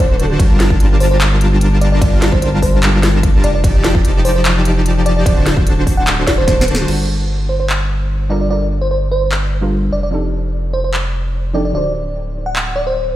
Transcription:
Already playing: D1 D3 D4 F#4 C5 A5
0.20 closed hi-hat
0.39 G1 G3 D4 F4 A#4 A5, kick, closed hi-hat, ride
0.60 snare, closed hi-hat
0.70 G3 D4 F4 A#4 A5, kick
0.80 closed hi-hat
1.00 C5, open hi-hat
1.11 C5
1.21 clap, closed hi-hat
1.41 closed hi-hat
1.61 closed hi-hat
1.81 D5, closed hi-hat
1.92 D5
2.01 G3 D4 F4 A#4 D5 A5, kick, closed hi-hat, ride
2.22 snare, closed hi-hat
2.32 D4 F4 C5 A5, kick
2.42 C5, closed hi-hat
2.62 C5, kick, open hi-hat
2.83 clap, closed hi-hat
3.03 snare, closed hi-hat
3.23 kick, closed hi-hat
3.44 F1 D5, closed hi-hat
3.55 D5
3.64 F3 D#4 G4 D5 A5, kick, closed hi-hat, ride
3.84 snare, closed hi-hat
3.95 F3 D#4 G4 D5 A5, kick
4.05 closed hi-hat
4.25 C5, open hi-hat
4.36 C5
4.45 clap, closed hi-hat
4.65 closed hi-hat
4.86 closed hi-hat
5.06 D5, closed hi-hat
5.17 D5
5.26 D1 D3 D5, kick, closed hi-hat, ride
5.46 snare, closed hi-hat
5.57 D3 D4 F#4 C5 A5, kick
5.67 closed hi-hat
5.87 kick, open hi-hat
5.97 F#5
6.07 clap, closed hi-hat
6.27 D5, kick, snare, closed hi-hat
6.38 C5
6.48 kick, snare, closed hi-hat
6.61 snare
6.68 closed hi-hat
6.75 snare
6.86 G1 G3 D4 F4 A4, crash
6.90 A#4
7.49 C5
7.60 C5
7.70 clap
8.29 G3 D4 F4 A4 A#4 D5
8.41 D5
8.49 G3 D4 F4 A4 D5
8.53 A#4
8.81 C5
8.91 C5
9.11 C5
9.32 clap
9.61 G3 D4 F4 A4 A#4
9.92 F1 D5
10.03 D5
10.10 F3 C4 D4 D#4 G4 A4
10.73 C5
10.84 C5
10.94 clap
11.53 F3 C4 D4 D#4 G4 A4 D5
11.65 D5
11.73 D1 D3 D4 F#4 A4 D5
11.77 C5
12.46 F#5
12.56 clap
12.76 D5
12.87 C5

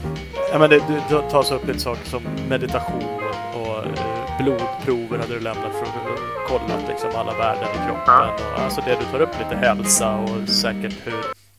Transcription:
Already playing: D#2
0.03 D#3 A#3 C#4 G4, kick
0.15 C2, kick, hi-hat pedal, ride
0.33 A#4 C#5, ride
0.47 A#1, kick, ride
0.66 G#4 C5
0.78 G#1 D#3 A#3 C#4 G4 A#4, kick, hi-hat pedal, ride
0.98 snare, ride
1.09 A#1 F4 G#4, kick, ride
1.41 C2, kick, hi-hat pedal, ride
1.62 F3 G#3 D4
1.73 D2, kick, ride
1.93 snare
2.05 D#2, kick, hi-hat pedal, ride
2.25 D#3 G#3 C4
2.36 F2, kick, ride
2.68 D#2 F4 A#4, kick, hi-hat pedal, ride
2.88 F3 G#3 D4, kick, ride
3.00 A#2 F4 G#4, kick, ride
3.18 G#4 C5
3.32 G#2 F4 A#4, kick, hi-hat pedal, ride
3.52 ride
3.63 G2, kick, ride
3.83 D#3 A#3 C#4 G4
3.95 F2 G4 C5, kick, hi-hat pedal, ride
4.06 D#2
4.16 C#2, ride
4.27 D#2 G4 A#4, kick, ride
4.46 A#4 C#5
4.58 C2 G4 C5, kick, hi-hat pedal, ride
4.78 snare
4.90 A#1, kick, ride
5.10 D#3 A#3 C#4 G4
5.21 G#1, kick, hi-hat pedal, ride
5.41 ride
5.53 G1 D#4 G4, kick, ride
5.73 F4 G#4
5.84 G#1 G4 A#4, kick, hi-hat pedal, ride
6.04 G#4 C5
6.16 A#1 A#4 D5, kick, ride
6.36 G#4 C5
6.47 C2 F4 A#4, kick, hi-hat pedal, ride
6.67 F3 G#3 D4 F4 A4, snare, ride
6.79 D2 F4 G#4, kick, ride
6.99 F4 A4, muted upright bass stroke
7.10 F2 F4 A#4, kick, hi-hat pedal, ride
7.30 G#4 C5, ride
7.42 G2 G4 B4, kick, ride
7.53 snare
7.63 C5 D#5, snare
7.73 D#2 F3 B3 D4 D5 G5, kick, hi-hat pedal, ride
7.94 C5 E5
8.05 F2 D5 F5, kick, snare, ride
8.25 C5 D#5, kick
8.37 D2 B4 D5, kick, hi-hat pedal, ride
8.57 G3 A#3 D#4 G#4 C5, snare, ride
8.68 C2 G4 A#4, kick, ride
8.79 snare
8.88 F4 G#4, snare, ride
9.00 F2 D#4 G4, kick, hi-hat pedal, ride
9.19 D4 F4
9.32 D#2 C4 D#4, kick, snare, ride
9.52 G3 A#3 D#4, kick
9.64 D2, kick, hi-hat pedal, ride
9.83 G#4 C5, snare, ride
9.95 C2 G3 A#3 D#4 G4 A#4, kick, ride
10.27 G#1, kick, hi-hat pedal, ride
10.46 G3 A#3 D#4, ride
10.58 A#1, kick, ride
10.90 C2, kick, hi-hat pedal, ride
11.09 A#4 D5, muted upright bass stroke, ride
11.22 F1 A4 C5, kick, ride

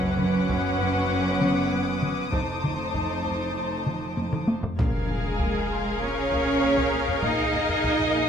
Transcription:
Already playing: F#1 F#2 B3 C#4 B4 F#5 D6
0.19 F#2, taiko mid
0.49 F#2 D#6, taiko
0.81 F#2
1.12 F#2
1.41 F#3, taiko mid
1.73 F#2
2.02 F#2, taiko mid
2.33 F1 F2 A3 D#4 C5 A5, taiko
2.64 F2, taiko mid
2.94 F2, taiko
3.25 F2
3.56 F2
3.86 F3, taiko mid
4.17 F2, taiko high
4.33 taiko mid
4.48 F2, taiko high
4.63 taiko low
4.78 A#1 A#2 G#4 A#4 F5 F6 G#6, taiko, impact
5.09 A#2 G#3 G#4, taiko low
5.24 taiko low
5.39 A#2 G6, taiko
5.55 taiko low
5.71 A#3 C6
6.00 A#2 C#4 C#5
6.32 A#3, taiko
6.63 A#3 A#5
6.77 taiko
6.93 A#3
7.08 taiko low
7.23 A#2 D#4 D#5, taiko
7.54 A#2, taiko low
7.69 taiko low
7.84 A#2, taiko
8.00 taiko low
8.15 A#3

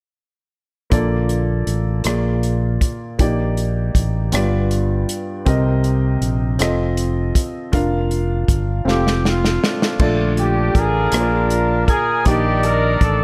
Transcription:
0.90 A#1 D3 A#3 F4 A4 D5, kick, closed hi-hat
1.29 closed hi-hat
1.67 A1, closed hi-hat
2.04 A#1 A#2 A#3 F4 G#4 D5, cross-stick, closed hi-hat
2.43 closed hi-hat
2.81 kick, closed hi-hat
3.19 A#1 A#3 D#4 G4 D5, kick, closed hi-hat
3.57 closed hi-hat
3.95 A1, kick, closed hi-hat
4.32 G1 G2 B3 F4 G4 D5, cross-stick, closed hi-hat
4.71 closed hi-hat
5.09 closed hi-hat
5.45 C2 C3 C4 G4 A#4 D#5, kick, closed hi-hat
5.84 closed hi-hat
6.21 A#1, closed hi-hat
6.59 F1 C4 F4 A4 D#5, cross-stick, closed hi-hat
6.97 closed hi-hat
7.35 kick, closed hi-hat
7.72 F1 D4 F4 A#4 F5, kick, closed hi-hat
8.11 closed hi-hat
8.48 G1, kick, closed hi-hat
8.85 F1 C4 F4 G4 A4 F5, snare
9.07 snare
9.25 F4, snare
9.45 snare
9.63 A3 D4 F4, snare
9.82 snare
9.99 A#1 D3 A3 F4 A4 D5, kick, crash
10.37 G4, closed hi-hat
10.75 A1 D4 F4 G#4 A#4, kick, closed hi-hat
11.12 A#1 A#2 A#3 F4 G#4 C5, cross-stick, closed hi-hat
11.21 D5
11.50 closed hi-hat
11.87 G#4 A#4, kick, closed hi-hat
12.25 A#1 D#3 A#3 D4 D#4 G4 D5, kick, closed hi-hat
12.63 A#4, closed hi-hat
13.01 A1 A4, kick, closed hi-hat

